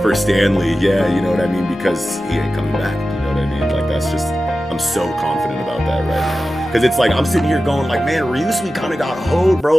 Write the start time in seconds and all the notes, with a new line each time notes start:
Already playing: A#3 C#4 F4 G#4 C5 C#5
0.12 G#1 G#2 D#3 F3 G#3 C4 D#4 F4 C5 D#5 G#5
0.55 F3 G#3 C4 D#4 F4 C5
0.77 F3 G#3 C4 F4
0.99 G#2 D#3 F3 G#3 C4 D#4 F4 G#4
1.42 F3 G#3 C4 F4
1.64 F3 G#3 C4 F4
1.87 G#3 D#4 F4 C5
2.08 F3 G#3 C4 F4
2.29 G#1 F3 G#3 C4 F4
2.73 G#2 D#3 F3 G#3 C4 D#4 F4 C5
3.17 C#2 F3 G#3 C4 F4
3.60 D#2 A#2 D#3 A#3 D#4 F4 A#4 D#5 A#5
4.04 D#3 A#3 D#4 F4 D#5 F5
4.26 A#3 D#4 F4
4.47 D#3 A#3 D#4 F4 C5
4.91 D#3 A#3 D#4 F4 G#5
5.13 A#3 D#4 F4
5.34 A#3 D#4 F4 D#5
5.56 A#3 D#4 F4
5.78 D#2 D#3 A#3 D#4 F4 G5
6.21 D#3 A#3 D#4 F4 D#5
6.65 D#3 A#3 D#4 F4 F5
7.08 F2 C3 F3 G#3 C4 F4 G4 C5 F5 G5
7.51 F3 G#3 C4 F4 G4 D#5
7.73 F3 G#3 C4 G4
7.94 F2 C3 F3 G#3 C4 F4 G4 C5
8.38 F3 G#3 C4 G4
8.60 F3 G#3 C4 G4
8.82 G#3 F4 G4 C5
9.03 F3 G#3 C4 G4
9.25 F2 F3 G#3 C4 G4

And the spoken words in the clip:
for Stanley. Yeah, you know what I mean because he ain't coming back. You know what I mean? Like that's just. I'm so confident about that right now because it's like I'm sitting here going like, man, Ryusui kind of got hoed, bro.